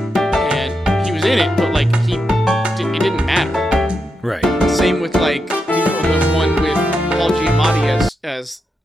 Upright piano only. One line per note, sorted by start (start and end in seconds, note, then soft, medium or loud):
0.16 0.33 G4 medium
0.16 0.32 D5 medium
0.16 0.32 E5 medium
0.16 0.33 G5 medium
0.33 0.83 A4 medium
0.33 0.83 D5 medium
0.33 0.83 E5 medium
0.33 0.83 A5 loud
0.86 1.36 G4 medium
0.86 1.36 D5 medium
0.86 1.36 E5 medium
0.86 1.36 G5 medium
1.22 2.09 G3 medium
1.22 1.57 E4 medium
1.22 1.57 A#4 soft
1.40 1.58 F4 medium
1.40 1.57 F5 medium
1.58 1.75 E4 medium
1.58 1.76 G4 medium
1.58 1.76 A#4 medium
1.58 1.75 E5 medium
2.11 2.27 G3 soft
2.11 2.28 A#3 soft
2.11 2.28 E4 medium
2.29 2.47 A4 medium
2.29 2.45 A5 medium
2.47 2.97 C#5 medium
2.47 2.97 G5 medium
2.47 2.97 A5 medium
2.47 2.97 C#6 loud
2.82 3.35 G3 medium
2.82 3.35 C#4 medium
2.82 3.36 E4 medium
3.01 3.51 A#4 medium
3.01 3.51 A#5 loud
3.36 3.52 G3 soft
3.36 3.53 C#4 soft
3.36 3.53 E4 soft
3.54 3.72 A4 medium
3.54 3.70 C#5 medium
3.54 3.70 E5 medium
3.54 3.72 A5 medium
3.71 3.83 G4 medium
3.71 3.83 C#5 medium
3.71 3.83 E5 medium
3.71 3.82 G5 medium
4.43 4.55 D4 loud
4.43 4.55 F4 loud
4.43 4.55 A4 loud
4.61 4.73 D4 loud
4.61 4.72 F4 loud
4.61 4.73 A4 loud
4.79 4.90 D4 medium
4.79 4.90 F4 medium
4.79 4.90 A4 loud
5.14 5.26 D4 medium
5.14 5.26 F4 loud
5.14 5.26 A4 loud
5.68 5.83 E3 medium
5.68 5.83 E4 medium
5.68 5.83 E5 medium
5.86 6.01 G3 medium
5.86 6.01 G4 medium
5.86 6.01 A4 medium
6.03 6.33 E3 medium
6.03 6.33 E4 medium
6.03 6.33 E5 medium
6.39 6.69 G3 medium
6.39 6.69 G4 medium
6.39 6.69 A4 medium
6.75 6.90 F3 medium
6.75 6.90 F4 medium
6.75 6.90 F5 medium
6.93 7.08 F3 medium
6.93 7.08 F4 medium
6.93 7.08 F5 medium
7.10 7.40 A3 medium
7.10 7.40 A4 medium
7.10 7.40 C5 medium
7.46 7.61 F3 medium
7.46 7.61 F4 medium
7.46 7.61 F5 medium
7.65 7.79 A3 medium
7.65 7.79 A4 medium
7.65 7.79 C5 medium
7.83 8.09 A3 medium
7.83 8.09 A4 medium
7.83 8.09 C5 medium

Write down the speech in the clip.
and he was in it but like he it didn't matter Right. same with like the oh, the one with paul giamatti as as